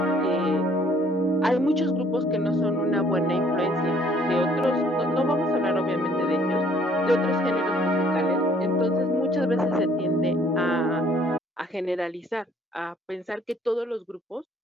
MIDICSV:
0, 0, Header, 1, 2, 480
1, 0, Start_track
1, 0, Tempo, 500000
1, 10927, End_track
2, 0, Start_track
2, 0, Title_t, "Analog synth pad"
2, 0, Program_c, 0, 89
2, 0, Note_on_c, 0, 54, 76
2, 0, Note_on_c, 0, 61, 75
2, 0, Note_on_c, 0, 63, 69
2, 0, Note_on_c, 0, 70, 71
2, 0, Note_on_c, 0, 75, 82
2, 1868, Note_off_c, 0, 75, 0
2, 1870, Note_off_c, 0, 70, 0
2, 1871, Note_off_c, 0, 54, 0
2, 1871, Note_off_c, 0, 61, 0
2, 1871, Note_off_c, 0, 63, 0
2, 1907, Note_on_c, 0, 68, 74
2, 1908, Note_on_c, 0, 52, 79
2, 1908, Note_on_c, 0, 59, 74
2, 1908, Note_on_c, 0, 63, 69
2, 1909, Note_on_c, 0, 75, 86
2, 5527, Note_off_c, 0, 68, 0
2, 5528, Note_off_c, 0, 52, 0
2, 5528, Note_off_c, 0, 59, 0
2, 5565, Note_on_c, 0, 54, 79
2, 5566, Note_on_c, 0, 61, 74
2, 5566, Note_on_c, 0, 70, 71
2, 9185, Note_off_c, 0, 54, 0
2, 9185, Note_off_c, 0, 70, 0
2, 9186, Note_off_c, 0, 61, 0
2, 9223, Note_on_c, 0, 52, 79
2, 9223, Note_on_c, 0, 59, 71
2, 9223, Note_on_c, 0, 68, 72
2, 10927, Note_off_c, 0, 52, 0
2, 10927, Note_off_c, 0, 59, 0
2, 10927, Note_off_c, 0, 63, 0
2, 10927, Note_off_c, 0, 68, 0
2, 10927, Note_off_c, 0, 75, 0
2, 10927, End_track
0, 0, End_of_file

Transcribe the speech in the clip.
que hay muchos grupos que no son una buena influencia de otros, no, vamos a hablar obviamente de ellos, de otros géneros musicales, entonces muchas veces se tiende a, generalizar, a pensar que todos los grupos